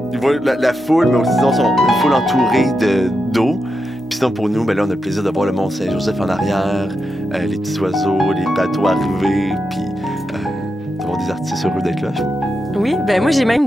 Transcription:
felt piano
Already playing: B1 B2 G#3 G#4 B4 D#5
0.00 B3
0.26 D#4
0.51 D#5
1.02 B1 B2 F#4 B4 D#5
1.14 E5
1.27 F#3 F#5
1.38 G#5
1.52 D#4 F#5
1.64 A#5
1.78 F#3 B5
1.89 G#5
2.01 A#5
2.14 G#5
2.26 F#5
2.39 A#5
2.51 G#5
2.55 B1 B2 B4 D#5
2.84 G#3
3.11 B3
3.39 D#4
4.25 G#2
4.53 D#3
4.81 D#4
5.09 D#3
5.35 B3 C#5
5.63 D#3
5.88 C#2 F#4 D#5
6.16 G#2
6.39 F#3 B4 G#5
6.67 G#2
6.92 C#3
7.18 G#2
7.42 G#2
7.67 D#3
7.92 D#4 F#5
8.19 D#3 G#5
8.45 B3 C#6
8.71 D#3
8.85 F#5 B5
8.97 C#2
9.24 G#2 G#5
9.50 F#3 F#5
9.76 G#2
10.03 C#3 A#5
10.31 G#2
10.45 B4 G#5
10.59 G#2
10.86 D#3
10.99 F#5
11.12 B3 A#5
11.40 D#3
11.51 G#5
11.64 F#3 F#5
11.92 D#3
12.16 C#2 B4 F#5
12.42 G#2 G#5
12.70 F#3
12.93 G#2 F#5
13.12 D#5
13.19 C#3 C#5
13.46 G#2

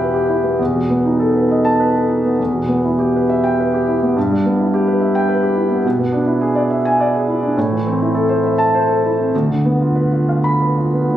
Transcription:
grand piano
Already playing: E2 B2 B3 E4 G4 E5 G5
0.00 B4
0.14 G4
0.29 E4
0.44 B3
0.59 E2
0.76 B2
0.90 B3
1.05 D#4
1.20 A4
1.36 B4
1.51 D#5
1.65 A5
1.80 B4
1.95 A4
2.08 D#4
2.25 B3
2.39 E2
2.53 B2
2.69 B3
2.84 E4
2.99 G4
3.16 B4
3.29 E5
3.44 G5
3.60 B4
3.74 G4
3.88 E4
4.02 B3
4.16 G2
4.31 G3
4.46 B3
4.59 E4
4.74 G4
4.88 B4
5.01 E5
5.15 G5
5.29 B4
5.43 G4
5.56 E4
5.71 B3
5.85 B2
5.99 B3
6.12 D4
6.26 E4
6.41 G#4
6.55 D5
6.71 E5
6.85 G#5
7.00 D5
7.14 G#4
7.28 E4
7.43 D4
7.57 A2
7.72 E3
7.87 C4
8.01 E4
8.15 A4
8.29 C5
8.44 E5
8.58 A5
8.75 C5
8.89 A4
9.05 E4
9.19 C4
9.35 D2
9.50 D3
9.65 B3
9.81 F4
9.95 B4
10.13 F4
10.29 F5
10.44 B5
10.62 B4
10.78 F4
10.94 B3
11.11 D3

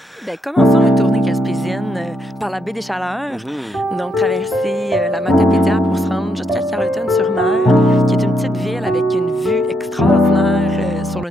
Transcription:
grand piano
0.56 C3 G3 A3 D4
0.61 E4
3.74 G4
4.14 A4
4.52 C5
4.92 D5
5.28 F#2 F#3 A3
5.32 C4 E4
6.49 D5
6.78 C5
7.08 A4
7.37 F#4
7.65 B2 F#3 A3 C#4
7.70 D#4
8.86 F#4
9.45 A4
9.99 E2 E3
10.04 G3 B3
10.09 D4

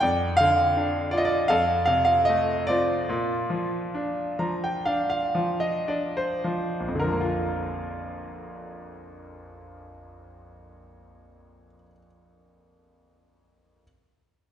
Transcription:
grand piano
0.00 F2 D5 G5
0.37 D3 F5
0.77 D4
1.11 F4 D5
1.17 D#5
1.25 D5
1.48 F2 A4 F5
1.85 C3 F5
2.05 F5
2.25 D#5
2.29 A3
2.67 C4 F4 D5
3.09 A#2
3.50 F3
3.94 D4
4.39 F3 A#5
4.64 G5
4.85 D4 F5
5.10 F5
5.35 F3
5.60 D#5
5.88 D4 D5
6.17 C5
6.44 F3
6.80 A#1
6.88 F2
6.95 D3
7.00 A#4
7.04 F3
7.12 A#3
7.20 F4

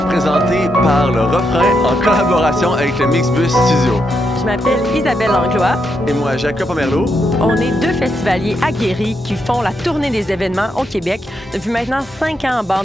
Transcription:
grand piano
Already playing: A#1 F#3 C#4 C#5 D#5 E5 C#6 D#6 E6
0.34 A#2 D#5 D#6
0.75 B1 C#5 C#6
1.20 B3
1.60 G#3 B4 B5
2.05 B3 D#5 B5 D#6
2.56 G#3
3.01 B2 C#5 C#6
3.53 B1 B4 F#5 B5
4.11 B3
4.65 A3 C#5 C#6
5.27 B3 D#5 B5 D#6
5.99 A3
6.77 F#2
6.91 E1
7.01 B1
7.11 E3
7.22 G#3
7.32 B3
7.42 E4
7.49 G#6

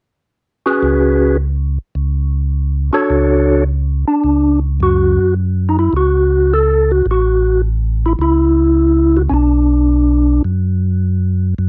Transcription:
tonewheel organ
0.66 C#4 F#4 G#4 B4
0.83 C#2
1.95 C#2
2.93 D4 F#4 A4 C#5
3.10 C#2
4.08 D4
4.24 C#2
4.80 F#2 F#4
5.69 D#4
5.79 E4
5.93 C#2 F#4
6.54 A4
6.91 F#4
7.06 A1
7.11 F#4
8.06 E4
8.19 C#2 E4
9.17 F#4
9.29 B1 C#4
9.34 D4
10.44 F#2
11.58 F#2

